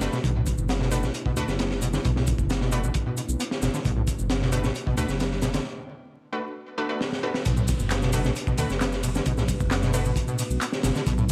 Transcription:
Already playing: analog synth pad A3 B3 D4 F#4 B4
0.01 detuned saw bass F#1, synth stab A3 D4 F#4 B4, acid bass A3, snare, closed hi-hat, shaker
0.13 acid bass B2, snare, shaker
0.24 detuned saw bass B1, acid bass B2, analog synth pad E4, kick, closed hi-hat, shaker
0.36 acid bass A2
0.46 kick, closed hi-hat, shaker
0.58 detuned saw bass F#1, shaker
0.69 acid bass B3, snare, closed hi-hat, shaker
0.80 acid bass B2, snare
0.91 acid bass B2, synth stab A3 D4 F#4 B4, closed hi-hat, shaker
1.03 detuned saw bass A1, acid bass B2, snare, shaker
1.14 closed hi-hat, shaker
1.26 acid bass B2, kick
1.37 detuned saw bass D2, acid bass B2, synth stab A3 D4 F#4 B4, closed hi-hat, shaker
1.48 detuned saw bass F#1, snare, shaker
1.59 acid bass B3, snare, closed hi-hat, shaker
1.71 snare
1.82 acid bass B2, closed hi-hat, shaker
1.93 acid bass D3, snare, shaker
2.05 detuned saw bass B1, acid bass B2, kick, closed hi-hat, shaker
2.16 acid bass A2, snare
2.27 kick, closed hi-hat, shaker
2.38 detuned saw bass F#1, kick, shaker
2.50 acid bass B3, snare, closed hi-hat, shaker
2.61 acid bass B2, snare
2.72 acid bass B2, synth stab A3 D4 F#4 B4, closed hi-hat, shaker
2.84 detuned saw bass A1, acid bass B2, shaker
2.94 kick, closed hi-hat, shaker
3.06 acid bass B2
3.17 acid bass B2, closed hi-hat, shaker
3.29 detuned saw bass B1, shaker
3.40 acid bass B3, closed hi-hat, shaker
3.51 snare
3.62 detuned saw bass F#1, acid bass B2, snare, closed hi-hat, shaker
3.74 acid bass D3, snare, shaker
3.85 detuned saw bass B1, acid bass B2, kick, closed hi-hat, shaker
3.96 acid bass A2
4.07 kick, closed hi-hat, shaker
4.19 detuned saw bass F#1, shaker
4.30 acid bass B3, snare, closed hi-hat, shaker
4.41 acid bass B2, snare
4.52 acid bass B2, synth stab A3 D4 F#4 B4, closed hi-hat, shaker
4.64 detuned saw bass A1, acid bass B2, snare, shaker
4.75 closed hi-hat, shaker
4.86 acid bass B2, kick
4.97 detuned saw bass D2, acid bass B2, synth stab A3 D4 F#4 B4, closed hi-hat, shaker
5.09 detuned saw bass F#1, snare, shaker
5.20 acid bass B3, snare, closed hi-hat, shaker
5.31 snare
5.42 acid bass B2, snare, closed hi-hat, shaker
5.54 acid bass D3, snare, closed hi-hat, shaker
6.32 synth stab A3 D4 F#4 B4
6.55 swell
6.78 synth stab A3 D4 F#4 B4
6.89 synth stab A3 D4 F#4 B4
7.01 snare
7.13 snare
7.23 synth stab A3 D4 F#4 B4
7.34 snare
7.45 detuned saw bass B1, acid bass B2, analog synth pad A3 B3 D4 F#4 B4, kick, closed hi-hat, downlifter, shaker
7.57 acid bass A2, shaker
7.68 kick, closed hi-hat, ride, shaker
7.79 detuned saw bass F#1, shaker
7.91 acid bass B3, snare, clap, closed hi-hat, shaker
8.02 acid bass B2, snare, shaker
8.13 acid bass B2, synth stab A3 D4 F#4 B4, closed hi-hat, ride, shaker
8.25 detuned saw bass A1, acid bass B2, snare, shaker
8.36 closed hi-hat, shaker
8.47 acid bass B2, kick, shaker
8.58 detuned saw bass D2, acid bass B2, synth stab A3 D4 F#4 B4, closed hi-hat, ride, shaker
8.70 detuned saw bass F#1, snare, shaker
8.81 acid bass B3, snare, clap, closed hi-hat, shaker
8.92 snare, shaker
9.03 acid bass B2, closed hi-hat, ride, shaker
9.15 acid bass D3, snare, shaker
9.26 detuned saw bass B1, acid bass B2, kick, closed hi-hat, shaker
9.37 acid bass A2, snare, shaker
9.48 kick, closed hi-hat, ride, shaker
9.60 detuned saw bass F#1, kick, shaker
9.71 acid bass B3, snare, clap, closed hi-hat, shaker
9.83 acid bass B2, snare, shaker
9.94 acid bass B2, synth stab A3 D4 F#4 B4, closed hi-hat, ride, shaker
10.05 detuned saw bass A1, acid bass B2, shaker
10.16 kick, closed hi-hat, shaker
10.28 acid bass B2, shaker
10.39 acid bass B2, closed hi-hat, ride, shaker
10.50 detuned saw bass B1, shaker
10.61 acid bass B3, clap, closed hi-hat, shaker
10.72 snare, shaker
10.83 detuned saw bass F#1, acid bass B2, snare, closed hi-hat, ride, shaker
10.95 acid bass D3, snare, shaker
11.06 detuned saw bass B1, acid bass B2, analog synth pad A4, kick, closed hi-hat, shaker
11.18 acid bass A2, shaker

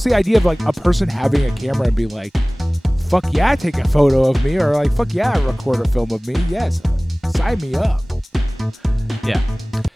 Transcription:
0.10 fm bass E1, open hi-hat
0.24 closed hi-hat, cabasa
0.35 kick, snare, closed hi-hat, ride, cabasa
0.49 closed hi-hat, cabasa
0.60 fm bass A2, open hi-hat
0.74 closed hi-hat, cabasa
0.85 fm bass A2, kick, closed hi-hat, ride, cabasa
0.99 closed hi-hat, cabasa
1.10 open hi-hat
1.23 fm bass A2, closed hi-hat, cabasa
1.35 kick, snare, closed hi-hat, ride, cabasa
1.49 fm bass A2, closed hi-hat, cabasa
1.60 fm bass A2, open hi-hat
1.74 fm bass A2, open hi-hat, cabasa
1.85 kick, closed hi-hat, ride, cabasa
1.99 closed hi-hat, cabasa
2.10 open hi-hat
2.24 closed hi-hat, cabasa
2.35 kick, snare, closed hi-hat, ride, cabasa
2.49 closed hi-hat, cabasa
2.60 fm bass E2, open hi-hat
2.74 closed hi-hat, cabasa
2.85 fm bass E2, kick, closed hi-hat, ride, cabasa
2.99 closed hi-hat, cabasa
3.10 open hi-hat
3.23 fm bass E2, closed hi-hat, cabasa
3.35 kick, snare, closed hi-hat, ride, cabasa
3.49 fm bass E2, closed hi-hat, cabasa
3.60 open hi-hat
3.74 fm bass E2, open hi-hat, cabasa
3.85 fm bass E2, kick, closed hi-hat, ride, cabasa
3.99 closed hi-hat, cabasa
4.10 fm bass E1, open hi-hat
4.24 closed hi-hat, cabasa
4.35 kick, snare, closed hi-hat, ride, cabasa
4.49 closed hi-hat, cabasa
4.60 fm bass A2, open hi-hat
4.74 closed hi-hat, cabasa
4.85 fm bass A2, kick, closed hi-hat, ride, cabasa
4.99 closed hi-hat, cabasa
5.10 open hi-hat
5.23 fm bass A2, closed hi-hat, cabasa
5.35 kick, snare, closed hi-hat, ride, cabasa
5.48 fm bass A2, closed hi-hat, cabasa
5.60 fm bass A2, open hi-hat
5.73 fm bass A2, open hi-hat, cabasa
5.85 kick, closed hi-hat, ride, cabasa
5.99 closed hi-hat, cabasa
6.10 open hi-hat
6.24 closed hi-hat, cabasa
6.35 kick, snare, closed hi-hat, ride, cabasa
6.49 closed hi-hat, cabasa
6.60 fm bass E2, open hi-hat
6.74 closed hi-hat, cabasa
6.85 fm bass E2, kick, closed hi-hat, ride, cabasa
6.99 closed hi-hat, cabasa
7.10 open hi-hat
7.24 fm bass E2, closed hi-hat, cabasa
7.35 kick, snare, closed hi-hat, ride, cabasa
7.48 fm bass E2, closed hi-hat, cabasa
7.60 open hi-hat
7.73 fm bass E2, open hi-hat, cabasa
7.85 kick, closed hi-hat, ride, cabasa
7.99 closed hi-hat, cabasa
8.10 fm bass E1, open hi-hat
8.24 closed hi-hat, cabasa
8.35 kick, snare, closed hi-hat, ride, cabasa
8.48 closed hi-hat, cabasa
8.59 fm bass A2, open hi-hat
8.73 closed hi-hat, cabasa
8.85 fm bass A2, kick, closed hi-hat, ride, cabasa
8.98 closed hi-hat, cabasa
9.10 snare, open hi-hat
9.23 fm bass A2, closed hi-hat, cabasa
9.35 kick, snare, closed hi-hat, ride, cabasa
9.48 fm bass A2, closed hi-hat, cabasa
9.59 fm bass A2, open hi-hat
9.73 fm bass A2, open hi-hat, cabasa
9.84 kick, closed hi-hat, ride

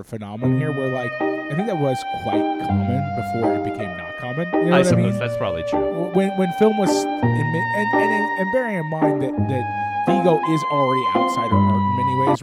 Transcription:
0.43 cello C3, violin D#5
1.20 viola D#4, violin G4
1.58 violin G5
2.32 viola D#4, violin G4
2.69 cello G2, violin F5
3.43 viola D#4, violin G4
3.79 violin D#5
4.53 viola D#4, violin G4
4.91 cello A#2, violin D5
5.73 viola D4, violin G4
6.13 violin G5
6.87 viola D4, violin G4
7.23 cello A#2, violin A#5
7.94 viola D4, violin G4
9.02 viola D4, violin G4
9.38 cello G#2, violin G#5
10.07 viola C4, violin F4
10.42 violin C6
11.15 viola C4, violin F4
11.52 cello G2, violin B5
12.27 viola D4, violin F4

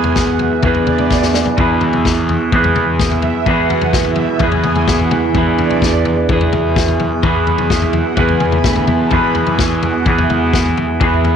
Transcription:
Already playing: picked electric bass E2, clean electric guitar E3 B3 E4 G#4 B4, string machine G#5
0.04 floor tom
0.16 string machine F#5, kick, snare
0.27 floor tom
0.39 string machine E5, floor tom
0.63 picked electric bass E2, clean electric guitar E3 B3 E4 G#4, kick, floor tom, mid tom
0.67 clean electric guitar B4, string machine D5
0.75 floor tom
0.87 floor tom, mid tom
0.98 mid tom
1.11 kick, snare
1.23 snare
1.34 snare
1.46 floor tom
1.57 picked electric bass E2, tanpura B2, clean electric guitar E3 B3 E4 G#4 B4, kick, floor tom
1.81 floor tom
1.93 floor tom
2.05 kick, snare
2.20 tanpura E3
2.29 floor tom
2.52 picked electric bass E2, clean electric guitar E3 B3 E4 G#4 B4, kick, floor tom
2.64 floor tom
2.76 floor tom, mid tom
2.83 tanpura E3
2.99 string machine E5, kick, snare
3.11 floor tom
3.22 floor tom
3.45 tanpura E2, picked electric bass E2, clean electric guitar E3 B3 E4, string machine F#5, kick, floor tom
3.49 clean electric guitar G#4 B4
3.70 floor tom
3.82 floor tom
3.93 string machine E5, kick, snare
4.05 tanpura B2, floor tom
4.16 floor tom
4.39 picked electric bass E2, clean electric guitar E3 B3 E4 G#4, string machine G#5, kick, floor tom, mid tom
4.44 clean electric guitar B4
4.52 floor tom
4.64 floor tom, mid tom
4.68 tanpura E3
4.76 mid tom
4.88 string machine F#5, kick, snare
4.99 floor tom
5.11 string machine E5, floor tom, mid tom
5.29 tanpura E3
5.35 picked electric bass E2, clean electric guitar E3 B3 E4 G#4 B4, string machine D5, kick, floor tom
5.59 floor tom
5.70 floor tom
5.82 kick, snare
5.91 tanpura E2
6.05 floor tom
6.29 picked electric bass E2, clean electric guitar E3 B3 E4 G#4, kick, floor tom
6.33 clean electric guitar B4
6.41 floor tom
6.53 tanpura B2, floor tom, mid tom
6.76 kick, snare
6.88 floor tom
7.00 floor tom
7.16 tanpura E3
7.23 picked electric bass E2, clean electric guitar E3 B3 E4 G#4 B4, kick, floor tom
7.47 floor tom
7.58 floor tom
7.70 string machine E5, kick, snare
7.76 tanpura E3
7.82 floor tom
7.93 string machine F#5, floor tom
8.16 picked electric bass E2, clean electric guitar E3 B3 E4 G#4 B4, string machine G#5, kick, floor tom, mid tom
8.29 floor tom
8.38 tanpura E2, string machine B5, floor tom, mid tom
8.52 mid tom
8.64 picked electric bass D2, kick, snare
8.76 floor tom
8.87 picked electric bass E2, string machine A5, floor tom, mid tom
9.00 tanpura B2
9.11 picked electric bass E2, clean electric guitar E3 B3 E4 G#4, string machine B5, kick, floor tom
9.15 clean electric guitar B4
9.35 string machine G#5, floor tom
9.47 floor tom
9.59 tanpura E3, kick, snare
9.82 string machine F#5, floor tom
10.06 picked electric bass E2, clean electric guitar E3 B3 E4 G#4 B4, string machine E5, kick, floor tom
10.18 floor tom
10.24 tanpura E3
10.30 string machine F#5, floor tom, mid tom
10.53 kick, snare
10.66 floor tom
10.77 floor tom
10.87 tanpura E2
11.00 picked electric bass E2, clean electric guitar E3 B3 E4 G#4 B4, string machine E5, kick, floor tom
11.25 string machine F#5, floor tom

